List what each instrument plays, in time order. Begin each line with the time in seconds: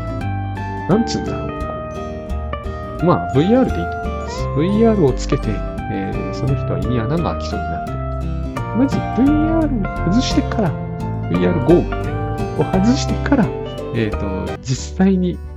Already playing: upright bass A1, steel-string acoustic guitar G2, pedal steel guitar E5
0.07 steel-string acoustic guitar C4 E4
0.21 upright bass G1, steel-string acoustic guitar G2, pedal steel guitar G5
0.55 steel-string acoustic guitar G3 A#3 D4 G4, pedal steel guitar A5
0.77 steel-string acoustic guitar D4 G4
0.90 upright bass D2, steel-string acoustic guitar D3, pedal steel guitar G5
1.25 steel-string acoustic guitar G3 A#3 D4 G4, pedal steel guitar E5
1.49 pedal steel guitar D#5
1.60 upright bass D#2, steel-string acoustic guitar D#3
1.95 steel-string acoustic guitar G3 A#3 D#4 G4
2.29 upright bass D2, steel-string acoustic guitar A#2
2.53 pedal steel guitar D5
2.64 upright bass D#2, steel-string acoustic guitar G3 A#3 D#4 G4, pedal steel guitar D#5
2.99 steel-string acoustic guitar F2, upright bass F2, pedal steel guitar F5
3.33 steel-string acoustic guitar F3 G3 C4 G4, pedal steel guitar G5
3.55 steel-string acoustic guitar C4 G4
3.69 upright bass E2, steel-string acoustic guitar A2, pedal steel guitar F5
4.03 upright bass D2, steel-string acoustic guitar F3 G3 C4 G4, pedal steel guitar D5
4.28 pedal steel guitar C5
4.38 upright bass C2, steel-string acoustic guitar C3
4.72 steel-string acoustic guitar E3 G3 C4 E4
4.94 steel-string acoustic guitar C4 E4
5.08 upright bass G1, steel-string acoustic guitar G2
5.32 pedal steel guitar D5
5.42 steel-string acoustic guitar E3 G3 C4 E4, pedal steel guitar E5
5.77 upright bass G1, steel-string acoustic guitar G2, pedal steel guitar G5
6.12 upright bass A#1, steel-string acoustic guitar G3 A#3 D4 G4, pedal steel guitar D5
6.35 steel-string acoustic guitar D4 G4
6.47 upright bass C2, steel-string acoustic guitar C3, pedal steel guitar E5
6.82 upright bass D2, steel-string acoustic guitar D3, pedal steel guitar D5
7.17 upright bass D#2, steel-string acoustic guitar D#3, pedal steel guitar D#5
7.51 steel-string acoustic guitar G3 A#3 D#4 G4, pedal steel guitar F5
7.87 upright bass C2, steel-string acoustic guitar C3, pedal steel guitar E5
8.21 steel-string acoustic guitar E3 G3 C4 E4
8.43 steel-string acoustic guitar C4 E4
8.56 upright bass A#1, steel-string acoustic guitar A#2, grand piano F4 A#4 D5, pedal steel guitar A#4 D5
8.91 steel-string acoustic guitar F3 A#3 D4 F4, pedal steel guitar A#4 D5 F5 G5
9.13 steel-string acoustic guitar D4 F4
9.26 upright bass F1, steel-string acoustic guitar A2, pedal steel guitar D5 F5
9.62 steel-string acoustic guitar G2
9.85 pedal steel guitar C5 F5
9.95 upright bass F1, steel-string acoustic guitar F2, grand piano F4 A4 C5
10.30 upright bass C2, steel-string acoustic guitar F3 A3 C4 F4, pedal steel guitar A#4 D5 F5
10.51 steel-string acoustic guitar C4 F4, pedal steel guitar A4
10.57 pedal steel guitar C5
10.65 upright bass A#1, steel-string acoustic guitar E2
11.00 upright bass A1, steel-string acoustic guitar F2, grand piano A5
11.23 grand piano F5
11.34 upright bass G1, steel-string acoustic guitar G2, grand piano G4 A#4 D5, pedal steel guitar A4 A#4 C5 D5 F5
11.56 pedal steel guitar A#4
11.61 pedal steel guitar D5 G5
11.69 upright bass G1, steel-string acoustic guitar G3 A#3 D4 G4, pedal steel guitar D5 G5
11.92 pedal steel guitar D5 F5
12.04 upright bass A1, steel-string acoustic guitar D3, pedal steel guitar D5 G5
12.38 upright bass A#1, steel-string acoustic guitar G3 A#3 D4 G4
12.60 steel-string acoustic guitar D4 G4, pedal steel guitar E5 G5
12.73 upright bass C2, steel-string acoustic guitar C3, grand piano G4 C5 E5, pedal steel guitar A#4 D5 G5
12.98 pedal steel guitar C5 E5
13.07 steel-string acoustic guitar E3 G3 C4 E4, clean electric guitar D4
13.43 upright bass G1, steel-string acoustic guitar C3, clean electric guitar A4
13.66 clean electric guitar D5
13.78 steel-string acoustic guitar D3, clean electric guitar C5
14.12 upright bass D#2, steel-string acoustic guitar D#3, grand piano G4 A#4 D#5, pedal steel guitar A#4 D#5
14.47 steel-string acoustic guitar G3 A#3 D#4 G4, pedal steel guitar C5 D#5 E5 G5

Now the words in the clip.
なんつうんだろう、こう。まあ、VR でいいと思います。VR をつけて、えー、その人は胃に穴が開きそうになってると。まず VR を外してから、VR ゴーグルね、を外してから、えっ、ー、と、実際に